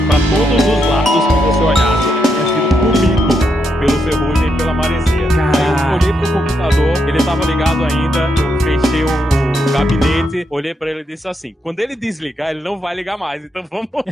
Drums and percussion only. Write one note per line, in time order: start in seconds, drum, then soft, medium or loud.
0.12 kick loud
0.12 crash loud
0.35 ride medium
0.59 snare loud
0.59 ride loud
0.83 ride medium
1.07 snare soft
1.07 ride loud
1.30 kick medium
1.30 ride medium
1.54 ride medium
1.77 kick loud
1.77 ride loud
2.02 snare soft
2.02 ride medium
2.24 snare loud
2.24 ride loud
2.48 ride medium
2.71 kick loud
2.71 high tom medium
2.83 high tom medium
2.94 snare medium
3.06 kick medium
3.18 kick medium
3.30 snare loud
3.41 kick loud
3.41 closed hi-hat medium
3.64 closed hi-hat medium
3.88 snare loud
3.88 closed hi-hat medium
4.12 closed hi-hat medium
4.36 kick loud
4.36 closed hi-hat medium
4.59 closed hi-hat medium
4.83 closed hi-hat medium
5.07 kick loud
5.07 closed hi-hat medium
5.30 kick medium
5.30 closed hi-hat medium
5.54 snare loud
5.54 closed hi-hat medium
5.78 closed hi-hat medium
6.01 kick loud
6.01 closed hi-hat loud
6.25 closed hi-hat medium
6.49 closed hi-hat medium
6.72 kick loud
6.72 closed hi-hat loud
6.95 closed hi-hat medium
7.19 snare loud
7.19 closed hi-hat medium
7.42 closed hi-hat medium
7.66 kick loud
7.66 snare soft
7.66 closed hi-hat loud
7.90 closed hi-hat medium
8.13 closed hi-hat medium
8.37 kick loud
8.37 closed hi-hat medium
8.60 kick medium
8.60 closed hi-hat medium
8.84 snare loud
8.84 closed hi-hat medium
9.07 snare soft
9.07 closed hi-hat medium
9.31 kick loud
9.31 snare soft
9.31 closed hi-hat loud
9.55 snare soft
9.55 closed hi-hat medium
9.66 snare medium
9.78 mid tom medium
9.89 floor tom loud
10.01 kick loud
10.01 snare loud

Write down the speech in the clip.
Pra todos os lados que você olhasse, ele tinha sido comido pelo ferrugem e pela maresia. Aí Caraca. eu olhei pro computador, ele tava ligado ainda, eu fechei o, o gabinete, olhei pra ele e disse assim: quando ele desligar, ele não vai ligar mais, então vamos